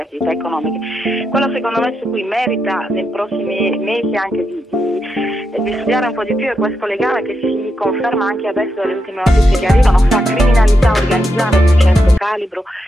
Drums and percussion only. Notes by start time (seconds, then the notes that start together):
9.26 kick, crash, shaker
9.41 shaker
9.54 cross-stick, closed hi-hat, shaker
9.70 kick, shaker
9.83 shaker
9.98 shaker
10.11 closed hi-hat, low bongo, shaker
10.26 high bongo, shaker
10.40 shaker
10.55 shaker
10.68 closed hi-hat, shaker
10.83 kick, cross-stick, shaker
10.96 cross-stick, clap, shaker
11.11 high bongo, shaker
11.24 closed hi-hat, low bongo, shaker
11.39 cross-stick, shaker
11.53 shaker
11.68 shaker
11.81 cross-stick, closed hi-hat, shaker
11.96 kick, shaker
12.09 shaker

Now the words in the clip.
attività economiche. Quello secondo me su cui merita nei prossimi mesi anche di, di, di studiare un po' di più è questo legame che si conferma anche adesso dalle ultime notizie che arrivano fra criminalità organizzata di un certo calibro